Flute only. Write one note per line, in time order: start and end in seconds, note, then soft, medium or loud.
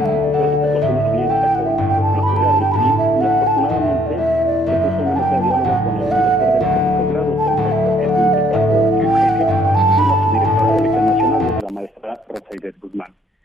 0.01 0.06 F#5 medium
0.05 0.25 E5 medium
0.24 0.35 D5 medium
0.34 0.59 F#5 loud
0.60 0.84 D5 loud
0.83 0.94 E5 medium
0.96 1.20 E5 medium
1.18 1.31 F#5 medium
1.30 1.56 G5 loud
1.55 1.64 F#5 loud
1.64 1.77 E5 medium
1.76 1.88 G5 medium
1.89 2.01 G5 medium
2.02 2.25 A5 loud
2.23 2.39 B5 loud
2.37 2.61 A5 loud
2.61 2.73 G5 medium
2.72 2.77 B5 loud
2.76 2.97 A5 loud
2.98 3.22 E5 medium
3.21 3.49 F#5 loud
3.47 3.60 A5 loud
3.58 3.66 G5 medium
3.66 3.80 F#5 loud
3.66 3.70 G5 medium
3.81 4.08 E5 medium
4.06 4.18 D5 medium
4.18 4.42 E5 loud
4.46 4.69 D5 medium
4.68 4.79 E5 loud
4.80 5.02 E5 medium
5.05 5.17 F#5 medium
5.16 5.41 G5 loud
5.16 5.20 A5 medium
5.42 5.53 A5 loud
5.51 5.66 G5 medium
5.64 5.77 F#5 loud
6.00 6.13 D5 loud
6.11 6.37 F#5 loud
6.39 6.62 E5 loud
6.61 7.08 F#5 loud
7.38 7.49 A5 loud
7.48 7.60 G5 medium
7.59 7.73 F#5 medium
7.72 7.94 E5 medium
7.97 8.10 D5 medium
8.09 8.35 F#5 loud
8.33 8.56 D5 loud
8.55 8.67 E5 medium
8.68 8.89 E5 medium
8.91 9.01 F#5 medium
9.03 9.30 G5 loud
9.29 9.42 F#5 loud
9.41 9.52 E5 medium
9.51 9.63 G5 loud
9.63 9.76 G5 loud
9.75 10.00 A5 loud
9.98 10.11 B5 loud
10.09 10.36 A5 loud
10.35 10.47 G5 loud
10.45 10.70 A5 loud
10.69 10.95 E5 loud
10.93 11.21 F#5 loud
11.20 11.30 A5 loud
11.32 11.41 G5 medium
11.42 11.48 F#5 loud
11.55 11.60 E5 medium